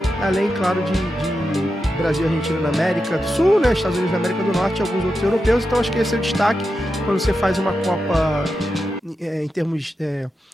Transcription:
Already playing: A#3 G5
0.03 E1 G2 D3 G3 A#3 D4 A4 E5, kick, closed hi-hat
0.07 G4
0.33 A#4, closed hi-hat
0.49 G2 A#4
0.64 C#5, closed hi-hat
0.92 G1 G2 D3 G3 A#3 D4 G4 D5, kick, snare, closed hi-hat
1.24 closed hi-hat
1.35 C#5
1.40 G2
1.54 G4, closed hi-hat
1.82 A1 A2 E3 A3 C#4 C#5 E5 A5, kick, closed hi-hat
1.86 A4
2.14 closed hi-hat
2.28 E2
2.44 A#4, closed hi-hat
2.72 A2 E3 A3 C#4 A4 C#5, snare, closed hi-hat
2.76 A2
3.05 closed hi-hat
3.19 C#2
3.35 closed hi-hat
3.62 G1 A2 E3 A3 C#4 A4, kick, closed hi-hat
3.95 A#4, closed hi-hat
4.09 A2
4.24 A4, closed hi-hat
4.52 A1 A2 E3 A3 C#4 A4, snare, closed hi-hat
4.85 closed hi-hat
4.99 F#1
5.15 G4, closed hi-hat
5.43 G1 G2 D3 G3 A#3 D4 D5 G5, kick, closed hi-hat
5.47 G4 A4
5.75 closed hi-hat
5.89 D2
6.05 A#4, closed hi-hat
6.34 G2 D3 G3 A#3 D4 G4, snare, closed hi-hat
6.64 closed hi-hat
6.78 C#2
6.94 closed hi-hat
6.98 A4
7.22 E1 G2 D3 G3 A#3 D4 G4, kick, closed hi-hat
7.26 A#4
7.54 closed hi-hat
7.69 G2
7.84 closed hi-hat
8.12 G1 G2 D3 G3 A#3 D4 G4, kick, snare
8.45 snare
8.60 G2, snare
8.75 snare

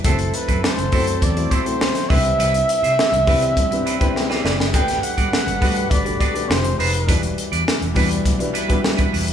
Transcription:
0.04 F#1 F#3 A3 C4 E4 F#4 A4 C5, kick, closed hi-hat
0.19 muted clean electric guitar stroke, closed hi-hat
0.34 B4, muted clean electric guitar stroke, closed hi-hat
0.48 F#2 F#3 C4 E4 B4, kick, closed hi-hat
0.64 C5, snare
0.78 F#1, muted clean electric guitar stroke, closed hi-hat
0.92 F#2 F#3 A3 C4 E4 F#4 A4 C5, kick, open hi-hat
1.07 muted clean electric guitar stroke, closed hi-hat
1.22 E2 D5, muted clean electric guitar stroke, kick, closed hi-hat
1.36 A3 C4 E4 F#4 C5, muted clean electric guitar stroke, closed hi-hat
1.51 F#3 C4 E4 A4 C5, kick, closed hi-hat
1.65 A3 C4 E4 F#4 C5, muted clean electric guitar stroke, closed hi-hat
1.81 muted clean electric guitar stroke, snare
1.95 muted clean electric guitar stroke, snare, closed hi-hat
2.09 C2 C3 G3 C4 D4 E4 G4 B4 E5, kick, open hi-hat
2.24 muted clean electric guitar stroke, closed hi-hat
2.38 C2 G3 C4 E4 B4, closed hi-hat
2.54 muted clean electric guitar stroke, closed hi-hat
2.68 muted clean electric guitar stroke, closed hi-hat
2.83 C3 G3 C4 E4 C5, closed hi-hat
2.99 snare
3.12 C2, muted clean electric guitar stroke, closed hi-hat
3.26 C3 G3 C4 D4 E4 G4 B4, kick, open hi-hat
3.42 muted clean electric guitar stroke, closed hi-hat
3.57 G2, muted clean electric guitar stroke, kick, closed hi-hat
3.71 C4 D4 E4 G4 B4, muted clean electric guitar stroke, closed hi-hat
3.86 G3 C4 E4 B4 B5, closed hi-hat
3.99 G3 C4 D4 E4 G4 B4, kick, closed hi-hat
4.14 G5, muted clean electric guitar stroke, snare
4.30 G3 C4 E4 B4, snare
4.44 F#1 G3 C4 E4 B4 D5, snare
4.59 muted clean electric guitar stroke, snare
4.73 G1 G3 A3 B3 D4 F#4 G4 A4 B4 F#5 G5, kick, closed hi-hat
4.80 B4
4.88 muted clean electric guitar stroke, snare, closed hi-hat
5.03 F#5, muted clean electric guitar stroke, closed hi-hat
5.17 G2 B3 D4 F#4 D5, kick, closed hi-hat
5.33 snare
5.46 G1, muted clean electric guitar stroke, closed hi-hat
5.61 G2 A3 B3 D4 F#4 G4 B4, kick, open hi-hat
5.75 muted clean electric guitar stroke, closed hi-hat
5.91 G1 D5, muted clean electric guitar stroke, kick, closed hi-hat
6.05 A3 D4 F#4 G4 B4, muted clean electric guitar stroke, closed hi-hat
6.20 B3 D4 F#4 B4 D5, kick, closed hi-hat
6.34 A3 D4 F#4 G4 B4, muted clean electric guitar stroke, closed hi-hat
6.48 F1 F3 G#3 C4 D#4 F4 G4 C5, muted clean electric guitar stroke, snare
6.64 muted clean electric guitar stroke, closed hi-hat
6.79 F1 G#3 D#4 F4 B4 C5, open hi-hat
6.93 muted clean electric guitar stroke, closed hi-hat
7.07 E1 E3 G3 B3 D4 E4 F#4 B4, kick, closed hi-hat
7.23 closed hi-hat
7.37 muted clean electric guitar stroke, closed hi-hat
7.52 E2 G3 D4 E4 D5, closed hi-hat
7.68 snare
7.81 E1, muted clean electric guitar stroke, closed hi-hat
7.94 E2 G3 D4 E4 F#4 B4, kick, open hi-hat
8.10 muted clean electric guitar stroke, closed hi-hat
8.25 B1, muted clean electric guitar stroke, kick, closed hi-hat
8.39 G3 D4 E4 F#4 B4, muted clean electric guitar stroke, closed hi-hat
8.53 G3 D4 E4 B4, closed hi-hat
8.68 G3 D4 E4 F#4 B4, kick, closed hi-hat
8.82 muted clean electric guitar stroke, snare
8.97 G3 D4 E4 B4, kick, closed hi-hat
9.12 E1 G3 D4 E4 B4, open hi-hat
9.27 muted clean electric guitar stroke, closed hi-hat

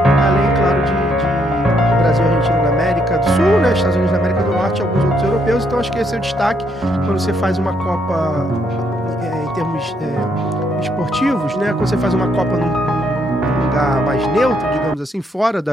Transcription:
0.05 C#2 C#5
0.18 F5
0.32 G#4
0.45 A#4
0.58 G#4
0.71 C#5
0.83 F5
0.98 G#4
1.11 C#5
1.24 F5
1.38 G#4
1.52 F5
1.65 A#1 C#5
1.78 F5
1.92 A#4
2.05 C5
2.19 A#4
2.32 C#5
2.46 F5
2.59 A#4
2.72 C#5
2.86 F5
3.00 A#4
3.13 F5
3.26 F#2 C#5
3.39 D#5
3.53 A#4
3.66 C5
3.79 A#4
3.93 C#5
4.08 D#5
4.22 A#4
4.37 G#2 C5
4.52 F#5
4.66 G#4
4.81 A#4
4.95 C#2 C#5
5.11 F5
5.28 G#4
5.43 A#4
5.59 G#4
5.75 C#5
5.91 F5
6.07 G#4
6.22 C#5
6.37 F5
6.52 G#4
6.67 F5
6.82 F#2
6.96 C#3
7.10 F#4
7.24 A#4
7.38 C#5
7.52 F#5
7.66 A#5
7.80 C#6
7.94 A#5
8.08 C#5
8.22 F#4
8.35 C#3
8.50 A#2
8.64 A#3
8.78 F#4
8.92 A#4
9.06 C#5
9.20 F#5
9.33 A#5
9.47 C#6
9.61 A#5
9.75 C#5
9.88 F#4
10.03 A#3
10.16 G#2
10.31 D#3
10.45 F#4
10.59 B4
10.71 D#5
10.85 F#5
10.99 B5
11.12 D#6
11.26 B5
11.40 D#5
11.53 F#4
11.67 D#3
11.80 B1
11.93 B2
12.07 D#4
12.21 G#4
12.34 D#5
12.49 G#4
12.61 G#5
12.75 D#6
12.88 G#5
13.02 D#5
13.16 D#4
13.29 B2
13.42 C2
13.56 C3
13.70 D#4
13.84 G#4
13.96 D#5
14.10 G#4
14.24 G#5
14.37 D#6
14.51 G#5
14.64 D#5
14.78 D#4

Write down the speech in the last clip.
além, claro, de, de Brasil e Argentina na América do Sul, né? Estados Unidos na América do Norte e alguns outros europeus. Então, acho que esse é o destaque quando você faz uma Copa é, em termos é, esportivos, né? Quando você faz uma Copa num, num- num lugar mais neutro, digamos assim, fora da